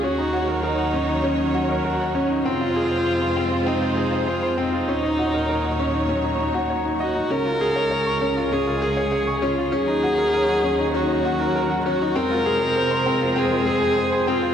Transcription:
X:1
M:4/4
L:1/16
Q:1/4=99
K:Ebdor
V:1 name="Viola"
G4 E4 D4 G2 D2 | F8 E4 F2 E2- | E12 z2 G2 | B8 A6 F2 |
A8 G6 G2 | B8 A6 F2 |]
V:2 name="Grand piano"
D E G B B g D E D E G B B g D E | C F A c c c' C F C F A c c c' C F | D E G B B g D E D E E G d E e E | D F A d d d' D F D F A d d d' D F |
D E G B B g D E D E G B B g D E | C F A c c c' C F C F A c c c' C F |]
V:3 name="String section" clef=bass
[E,,E,G,d]16 | [F,,C,A,Fc]16 | [E,,B,,G,d]16 | [D,,D,A,A]16 |
[E,,E,G,d]16 | [F,,C,A,c]16 |]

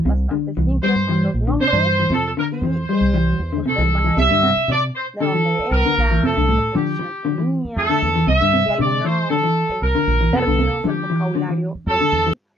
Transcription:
X:1
M:4/4
L:1/16
Q:1/4=117
K:Cmix
V:1 name="Horn section"
z6 c4 z2 c4 | A A B c8- c A4 | e4 d2 c2 A4 B4 | A4 G6 z2 A4 |
e4 d2 c2 A4 B4 | A4 G6 z2 A4 |]
V:2 name="Clean electric guitar" clef=bass
C,2 D,2 E,2 G,2 E,2 z D, C, E,2 E, | C,2 D,2 E,2 G,2 E,2 z D, C, E,2 E, | C, D, C,2 z4 D, E,2 z2 D,2 E, | C, D, A,,2 D,2 z2 D, E,2 z2 D,2 E, |
C, D, C,2 D,2 E,2 D, E,2 z2 D,2 E, | C, D, C,2 D,2 E,2 D, E,2 z2 D,2 E, |]
V:3 name="Fingered electric bass" clef=bass
C,,2 z2 C,,2 z G,,3 B,,,2 z G,,3 | F,,2 z2 F,,2 z C,,3 E,,2 z C,,3 | C,, G,,2 z C,2 z6 C,, z B,,,2 | F,, C,,2 z F,2 z6 F,, z E,,2 |
C,, G,,2 z C,2 z6 C,, z B,,,2 | F,, C,,2 z F,2 z6 F,, z E,,2 |]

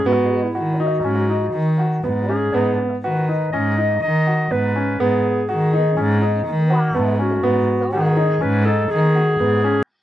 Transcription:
X:1
M:5/4
L:1/16
Q:1/4=122
K:G#m
V:1 name="Clarinet"
F3 E3 F8 z4 G2- | G2 z2 B4 d4 d4 B4 | G4 G8 z6 F2- | F4 G4 B2 =A2 G8 |]
V:2 name="Grand piano"
B,4 F2 D2 C2 D4 F2 B,2 C2 | B,4 F2 D2 C2 D4 F2 B,2 C2 | B,4 F2 D2 C2 D4 F2 B,2 C2 | B,4 F2 D2 C2 D4 F2 B,2 C2 |]
V:3 name="Cello" clef=bass
G,,2 z2 D,4 G,,4 D,4 G,,4 | G,,2 z2 D,4 G,,4 D,4 G,,4 | G,,2 z2 D,4 G,,4 D,4 G,,4 | G,,2 z2 D,4 G,,4 D,4 G,,4 |]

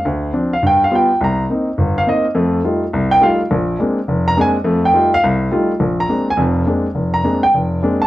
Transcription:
X:1
M:4/4
L:1/8
Q:"Swing" 1/4=208
K:Bbmix
V:1 name="Grand piano"
z3 f g f g2 | b2 z3 f e z | z4 z g f z | z4 z b a z |
z g2 f z4 | z b2 a z4 | z b2 g z3 =a |]
V:2 name="Grand piano"
D,,2 [F,CD] z G,,2 [G,=B,F] z | C,,2 [B,CE] z G,,,2 [B,CE] z | [F,,=A,]2 [G,A,EF] z C,,2 [G,A,EF] z | B,,,2 [A,B,CD] z F,,,2 [A,B,CD] z |
[F,,=A,]2 [G,A,EF] z C,,2 [G,A,EF] z | B,,,2 [A,B,CD] z [F,,,F,,]2 [A,B,CD] z | F,,,2 [A,B,CD] z F,,,2 [A,B,CD] z |]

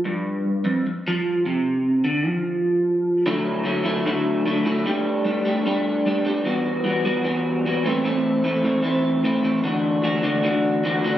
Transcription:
X:1
M:4/4
L:1/8
Q:1/4=150
K:Dmix
V:1 name="Clean electric guitar"
G,,3 =F,, G,, =F,2 C,- | C,2 D, =F,4- F, | [D,F,A,E]2 [D,F,A,E] [D,F,A,E] [D,F,A,E]2 [D,F,A,E] [D,F,A,E] | [G,A,DG]2 [G,A,DG] [G,A,DG] [G,A,DG]2 [G,A,DG] [G,A,DG] |
[E,G,B,F]2 [E,G,B,F] [E,G,B,F] [E,G,B,F]2 [E,G,B,F] [A,,E,A,CE] | [A,,E,A,CE]2 [A,,E,A,CE] [A,,E,A,CE] [A,,E,A,CE]2 [A,,E,A,CE] [A,,E,A,CE] | [D,E,A,DF]2 [D,E,A,DF] [D,E,A,DF] [D,E,A,DF]2 [D,E,A,DF] [D,E,A,DF] |]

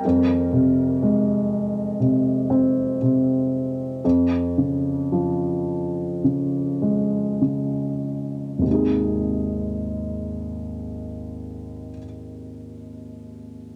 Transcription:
X:1
M:4/4
L:1/8
Q:1/4=52
K:Ab
V:1 name="Grand piano" clef=bass
F,, C, A,2 C, C C,2 | F,, D, F,2 D, A, D,2 | [A,,,E,,C,A,EA]8 |]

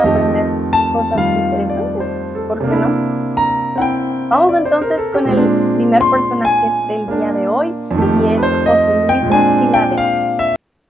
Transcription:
X:1
M:4/4
L:1/16
Q:"Swing" 1/4=91
K:Fmix
V:1 name="Grand piano"
e2 z2 a2 f4 d2 c2 A2- | A z3 b2 [_g=g]4 =e d c B A G | z4 c'2 _a4 z6 | z2 [=Bc]2 e2 g2 _a2 g2 f2 =e2 |]
V:2 name="Grand piano"
[F,,E,A,G]6 [E,G,F]8- [E,G,F]2 | [C,B,D=E]6 [CE]8- [CE]2 | [B,,_A,CD]8- [B,,A,CD]2 [B,D]6 | [F,,E,A,G]8 [B,,_A,CD]8 |]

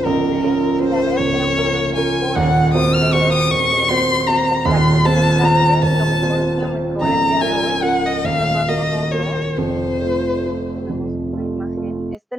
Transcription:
X:1
M:6/8
L:1/16
Q:3/8=51
K:Bbm
V:1 name="Violin"
B4 c2 d4 a2 | g2 e' f' d' e' d'2 c'2 b2 | c'2 =a2 b2 a4 z2 | b2 a2 g e f2 e2 d2 |
c6 z6 |]
V:2 name="Grand piano"
[D,,,D,,]2 [DFB]2 [DFB]2 [D,,,D,,]2 [DFB]2 [DFB]2 | [E,,,E,,]2 [CGc]2 [CGc]2 [E,,,E,,]2 [CGc]2 [CGc]2 | [E,,,E,,]2 [CFc]2 [CFc]2 [E,,,E,,]2 [CFc]2 [CFc]2 | [D,,,D,,]2 [DFB]2 [DFB]2 [E,,,E,,]2 [B,GB]2 [B,GB]2 |
[F,,,F,,]2 [=A,F]2 [A,F]2 [F,,,F,,]2 [A,F]2 [A,F]2 |]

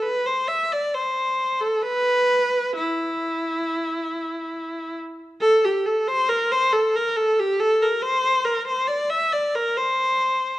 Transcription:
X:1
M:3/4
L:1/16
Q:1/4=68
K:Ephr
V:1 name="Viola"
B c e d c3 A B4 | E8- E2 z2 | [K:Cmix] A G A c B c A B A G A B | c2 B c d e d B c4 |]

